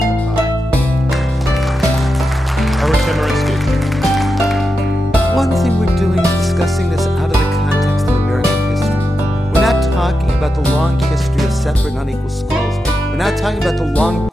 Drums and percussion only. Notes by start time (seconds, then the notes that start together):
0.00 closed hi-hat
0.18 tambourine
0.37 closed hi-hat
0.73 kick, closed hi-hat, tambourine
1.10 closed hi-hat
1.29 tambourine
1.47 kick, closed hi-hat
1.83 snare, closed hi-hat, tambourine
2.20 closed hi-hat
2.57 closed hi-hat, tambourine
2.94 kick, closed hi-hat, tambourine
3.31 closed hi-hat
3.50 tambourine
3.67 kick, closed hi-hat
4.04 snare, closed hi-hat, tambourine
4.41 closed hi-hat
4.60 tambourine
4.78 closed hi-hat
5.14 kick, closed hi-hat, tambourine
5.51 closed hi-hat
5.70 tambourine
5.87 kick, closed hi-hat
6.24 snare, closed hi-hat, tambourine
6.61 closed hi-hat
6.79 tambourine
6.98 closed hi-hat
7.34 kick, closed hi-hat, tambourine
7.71 closed hi-hat
7.89 tambourine
8.08 kick, closed hi-hat
8.44 snare, closed hi-hat, tambourine
8.81 closed hi-hat
9.00 tambourine
9.18 closed hi-hat
9.54 kick, closed hi-hat, tambourine
9.73 tambourine
9.92 closed hi-hat
10.28 kick, closed hi-hat
10.64 snare, tambourine
10.84 tambourine
11.02 snare, tambourine
11.20 snare
11.38 snare
11.75 kick, closed hi-hat, tambourine
12.12 closed hi-hat
12.49 closed hi-hat
12.85 kick, snare, closed hi-hat, tambourine
13.22 closed hi-hat
13.40 tambourine
13.59 closed hi-hat
13.95 kick, closed hi-hat, tambourine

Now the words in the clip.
of the pie. Erwin Chemerinsky. One thing we're doing is discussing this out of the context of American history. We're not talking about the long history of separate and unequal schools. We're not talking about the long